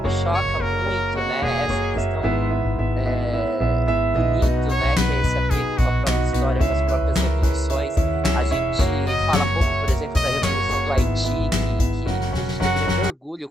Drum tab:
HH |----------------|----------------|x-x-x-x-x-x-x-x-|x-x-x-x-x-x-x-x-|
CP |----------------|----------------|----x-------x---|----x-------x---|
SD |----------------|----------------|----o-------o---|----o-o-----o---|
BD |----------------|----------------|o-----o-o-o-----|o-----o---o-----|

HH |x-x-x-x-x-x-x-x-|x-x-x-x---------|
CP |----x-------x---|----x-----------|
SD |----o-------o---|----o---oooooooo|
BD |o-----o-o-o-----|o-----o---------|